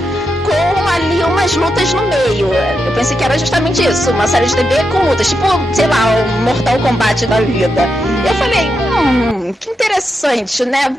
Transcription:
Already playing: F1 C4 D#4 F4 G#4
0.02 D#3 G#3 C4 F4 G#4
0.14 F4 G#4
0.26 F1 D#3 G#3 C4 F4 G#4
0.51 G1 D#3 G#3 C4 F4 G#4 A#4 C5
0.76 F1 F2 C3 D#3 G#3 C4 F4 A#4
1.01 F1 D#3 G#3 C4 F4 G4 A#4
1.26 F1 D#3 G#3 C4 D#4 F4 G#4
1.31 F4
1.51 F1 D#3 G#3 C4 F4 G#4
1.76 A#1 A#2 F3 C4 D4 F4 G#4 A#4 C5
2.03 C4 D4 F4
2.16 G4 A#4
2.27 A#1 F3 C4 D4 F4 A#4
2.51 C2 C4 D4 F4 G#4 C5 D#5
2.76 A#1 A#2 F3 C4 F4 A#4 D5
2.80 D4 F4
3.01 A#1 D4 F4 G#4 C5
3.06 C4
3.26 A#1 F3 C4 D4
3.31 F4
3.51 A#1 C4 D4 F4
3.77 F1 F2 C3 D#3 G#3 C4 D#4 F4 G#4
4.02 F1 D#3 G#3 C4 F4 G4
4.16 F4 G#4
4.27 F1 F2 C3 D#3 G#3 C4 F4 G#4
4.52 F1 D#3 G#3 C4 F4 G#4 C5
4.77 F1 D#3 G#3 C4 F4 G#4 A#4
4.91 A#4
5.02 F1 D#3 G#3 C4 F4 G4 A#4
5.27 F1 F2 C3 D#3 G#3 C4 F4 G#4
5.53 F1 D#3 G#3 C4 F4 G#4
5.77 A#1 A#2 F3 G#3 A#3 C#4 F4 G4 G#4
6.03 A#1 G#3 C#4 F4
6.16 G4 A#4
6.27 A#1 A#2 F3 G#3 C#4 F4 A#4
6.53 A#1 G#3 C#4 F4 G#4 C5
6.78 A#1 F3 G#3 C#4 F4 A#4
7.03 A#1 C#4 F4 G4 A#4
7.08 G#3
7.27 A#1 A#2 F3 G#3 A#3 C#4 F4 G#4
7.52 A#1 G#3 C#4 D#4 F4 G4
7.77 C2 C3 D#3 A#3 C4 D#4 G4
8.03 C2 A#3 C4 F4 G4
8.17 G4 A#4
8.28 C2 C3 D#3 A#3 C4 G4 A#4
8.53 C2 A#3 C4 G4 G#4 A#4 C5
8.77 C2 D#3 A#3 C4 G4 A#4
8.82 G4
8.90 A#4
9.04 C2 A#3 C4 G4 A#4
9.28 G#4

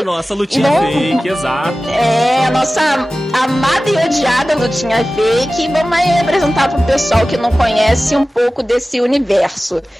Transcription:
0.54 A#2 D3 F3 A#3 D4 G4
0.72 F3 A#3 D4 G4 C5
0.91 A#2 D3 F3 A#3 D4 G4
1.09 F3 A#3 D4 G4 F5
1.27 F3 A#3 D4 G4 D5
1.45 F3 A#3 D4 G4
1.64 A#2 D3 F3 A#3 D4 G4 C5
1.82 F3 A#3 D4 G4 D5
2.00 D#3 G3 C4 G4 A#4 D#5
2.18 C4 G4 A#4 F5
2.36 D#3 G3 C4 G4 A#4 D#5
2.55 C4 G4 A#4
2.74 G3 C4 G4 A#4
2.92 C4 G4 A#4
3.10 D#3 G3 C4 G4 A#4
3.29 C4 G4 A#4
3.47 A#2 D3 F3 A#3 D4 G4
3.65 F3 A#3 D4 G4 C5
3.84 A#2 D3 F3 A#3 D4 G4
4.01 F3 A#3 D4 G4 F5
4.20 F3 A#3 D4 G4 D5
4.38 F3 A#3 D4 G4
4.57 A#2 D3 F3 A#3 D4 G4 C5
4.75 F3 A#3 D4 G4
4.93 A#2 D3 F3 A#3 D4 G4 G5
5.12 F3 A#3 D4 G4
5.30 A#2 D3 F3 A#3 D4 G4 G5
5.48 F3 A#3 D4 G4 F5
5.67 F3 A#3 D4 G4
5.85 F3 A#3 D4 G4
6.04 A#2 D3 F3 A#3 D4 G4
6.22 F3 A#3 D4 G4 G5
6.41 A#1 A#2 D3 F3 A#3 D4 G4 G5
6.59 D2 F3 A#3 D4 G4 F5
6.77 D2 F3 A#3 D4 G4
6.95 F3 A#3 D4 G4 D5, muted upright bass stroke
7.14 F2 A#2 D3 F3 A#3 D4 G4
7.32 F3 A#3 D4 G4, muted upright bass stroke
7.50 D2 F3 A#3 D4 G4
7.69 F3 A#3 D4 G4 F5, muted upright bass stroke
7.87 D#2 D#3 G3 C4 G4 A#4 G5
8.06 C4 G4 A#4 D#5, muted upright bass stroke

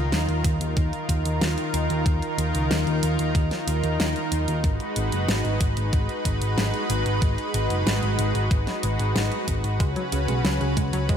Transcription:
Already playing: D#3 D#4 F4 A#4
0.12 D#2, snare, closed hi-hat
0.29 D#2, closed hi-hat
0.44 D#2, kick, closed hi-hat
0.61 D#2, closed hi-hat
0.77 D#2, kick, closed hi-hat
0.93 closed hi-hat
1.09 D#2, kick, closed hi-hat
1.25 D#2, closed hi-hat
1.41 D#2, snare, closed hi-hat
1.58 closed hi-hat
1.74 D#2, closed hi-hat
1.90 D#2, closed hi-hat
2.06 D#2, kick, closed hi-hat
2.22 closed hi-hat
2.38 D#2, closed hi-hat
2.54 C#2, closed hi-hat
2.71 D#2, snare, closed hi-hat
2.87 D#2, closed hi-hat
3.03 D#2, closed hi-hat
3.19 D#2, closed hi-hat
3.35 D#2, kick, closed hi-hat
3.51 snare, closed hi-hat
3.67 D#2, closed hi-hat
3.84 D#2, closed hi-hat
4.00 D#2, snare, closed hi-hat
4.16 closed hi-hat
4.32 D#2, closed hi-hat
4.48 D#2, closed hi-hat
4.64 G#1 G#3 F#4 B4, kick, closed hi-hat
4.80 closed hi-hat
4.96 G#1, closed hi-hat
5.12 F#1, closed hi-hat
5.29 G#1, snare, closed hi-hat
5.45 G#1, closed hi-hat
5.61 G#1, kick, closed hi-hat
5.77 G#1, closed hi-hat
5.93 G#1, kick, closed hi-hat
6.09 closed hi-hat
6.25 G#1, kick, closed hi-hat
6.42 G#1, closed hi-hat
6.58 G#1, snare, closed hi-hat
6.74 closed hi-hat
6.90 G#1, closed hi-hat
7.06 G#1, closed hi-hat
7.22 G#1, kick, closed hi-hat
7.38 closed hi-hat
7.54 G#1, closed hi-hat
7.70 F#1, closed hi-hat
7.86 G#1, snare, closed hi-hat
8.03 G#1, closed hi-hat
8.19 G#1, closed hi-hat
8.35 G#1, closed hi-hat
8.51 G#1, kick, closed hi-hat
8.67 snare, closed hi-hat
8.83 G#1, closed hi-hat
8.99 G#1, closed hi-hat
9.16 G#1, snare, closed hi-hat
9.32 closed hi-hat
9.48 G#1, kick, closed hi-hat
9.64 G#1, closed hi-hat
9.80 C#2 C#3 G#3 C#4 B4, kick, closed hi-hat
9.96 F#3, closed hi-hat
10.12 C#2 C#3, closed hi-hat
10.28 B1 G#3, closed hi-hat
10.45 C#2 F#3, snare, closed hi-hat
10.61 C#2 C#3, closed hi-hat
10.77 C#2 G#3, kick, closed hi-hat
10.93 C#2 F#3, closed hi-hat
11.09 C#2 G#3, kick, closed hi-hat

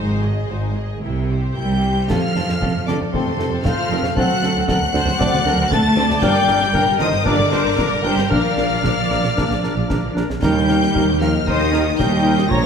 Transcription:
Already playing: G#1 G#2 D#4 C5 G#5
0.22 G#4 D#5
0.49 G#1 G#2 D#4 C5 G#5
0.74 G#4 D#5
1.02 C2 C3 E4 A#4 G5
1.29 G4 C5 E5
1.55 C2 C3 G3 E4 A#4 G5 G6
1.82 G4 C5 E5
2.08 F1 F2 F3 A3 C4 A4 F5 F6, concert bass drum, snare, crash
2.36 F1 F2 A3 C4 A4, snare
2.48 F2 C4, snare
2.61 F1 F2 A3 C4 A4, concert bass drum
2.75 F2 A3
2.87 F1 F2 D3 C4 A4 D5 D6, snare
3.01 F2 A3
3.11 F1 F2 C3 A3 C4 A4 C5 C6, concert bass drum
3.26 F2 A3
3.38 F1 F2 A3 C4 A4, snare
3.51 F2 C4
3.62 F1 F2 F3 A3 C4 A4 F5 F6, concert bass drum, snare
3.67 C5
3.78 F2 A3
3.90 F1 F2 C4 A4 A#4
4.04 F2 A3, snare
4.15 D2 F#3 A3 C4 A4 F#5 F#6, concert bass drum
4.42 D2 A3 C4 A4, snare
4.56 D2 C4
4.67 D2 F#3 A3 C4 A4 A#4 F#5 F#6, concert bass drum, snare
4.81 D2 A3
4.93 D2 C4 A4 C5, snare
5.06 D2 A3, snare
5.18 D2 A3 C4 A4 D5, concert bass drum, snare
5.32 D2 A3, snare
5.44 D2 A3 C4 A4 A#4, snare
5.57 D2 C4
5.70 D2 A3 C4 A4 A5 A6, concert bass drum, snare
5.84 D2 A3
5.96 D2 C4 A4 D5, snare
6.10 D2 A3, snare
6.20 G1 G3 A#3 D4 A#4 G5 G6, concert bass drum, snare, crash
6.48 G1 G3 D4 A#4, snare
6.60 G1 D4, snare
6.74 G1 A#3 D4 A#4, concert bass drum
6.87 G1 G3
6.98 G1 D#3 D4 A#4 C5 D#5 D#6, snare
7.12 G1 A#3
7.23 G1 D3 A#3 D4 A#4 D5 D6, concert bass drum
7.38 G1 A#3
7.50 G1 G3 D4 A#4 C5, snare
7.64 G1 D4
7.76 G1 A#3 D4 A#4, concert bass drum, snare
7.91 G1 G3
8.02 G1 G3 D4 A#4 C5 G5 G6
8.17 G1 A#3, snare
8.30 A#1 F3 A#3 D4 A#4 D5 F5 F6, concert bass drum
8.55 A#1 A#3 D4 A#4, snare
8.71 A#1 D4
8.82 A#1 A#3 D4 A#4, concert bass drum, snare
8.97 A#1 A#3
9.09 A#1 D4 A#4, snare
9.23 A#1 A#3, snare
9.36 A#1 A#3 D4 A#4, concert bass drum, snare
9.50 A#1 A#3, snare
9.62 A#1 A#3 D4 A#4, snare
9.75 A#1 D4
9.88 A#1 A#3 D4 A#4, concert bass drum, snare
10.04 A#1 A#3
10.14 A#1 D4 A#4, snare
10.30 A#1 A#3, snare
10.41 D#2 G3 A#3 D#4 G4 A#4 G5 G6, concert bass drum, snare, crash
10.56 D#4 G4
10.67 D#4 G4 A#4, snare
10.81 D#4 G4, snare
10.94 D#2 D#4 G4 A#4, concert bass drum
11.08 D#4 G4
11.19 F3 D#4 G4 A#4 F5 F6, snare
11.34 D#4 G4
11.46 D#2 D#3 D#4 G4 A#4 C5 D#5 D#6, concert bass drum
11.59 D#4 G4
11.72 D#4 G4 A#4, snare
11.87 D#4 G4
11.97 D#2 G3 D#4 A#4 D#5 G5 G6, concert bass drum, snare
12.01 G4
12.13 D#4 G4
12.22 D#4 G4 A#4
12.38 D#4 G4, snare
12.48 A#1 A#3 C#4 F4 C#5 A#5 A#6, concert bass drum

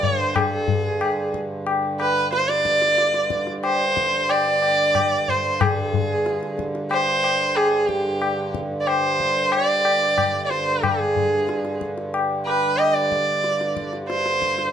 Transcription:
Already playing: G2 D3
0.03 C5, tabla ge
0.36 G#4, tabla na, tabla ge
0.68 tabla ge
1.01 tabla na
1.34 tabla ke
1.67 tabla na
2.00 B4, tabla na
2.33 C5, tabla te
2.49 D5, tabla te
2.65 tabla ke
2.82 tabla te
2.98 tabla te
3.14 tabla te
3.30 tabla ke
3.47 tabla te
3.64 C5, tabla na
3.97 tabla ke
4.29 D5, tabla na
4.62 tabla na
4.95 tabla na, tabla ge
5.28 C5, tabla ge
5.61 G2 D3 G#4, tabla na, tabla ge
5.94 tabla ge
6.26 tabla te
6.43 tabla te
6.59 tabla ke
6.75 tabla te
6.91 C5, tabla na
7.24 tabla na
7.56 G#4, tabla na
7.88 G4, tabla ke
8.22 tabla na
8.54 tabla ke
8.80 D5
8.87 C5, tabla na
9.20 tabla ke
9.52 D5, tabla na
9.85 tabla na
10.18 tabla na, tabla ge
10.44 D5
10.50 C5, tabla te
10.83 G#4, tabla na, tabla ge
11.16 tabla ge
11.49 tabla te
11.65 tabla te
11.81 tabla ke
11.98 tabla te
12.14 tabla na
12.46 B4, tabla na
12.78 D#5, tabla na
12.94 D5
13.12 tabla ke
13.44 tabla te
13.61 tabla te
13.77 tabla ke
13.93 tabla te
14.08 C5, tabla te
14.26 tabla te
14.42 tabla ke
14.58 tabla te

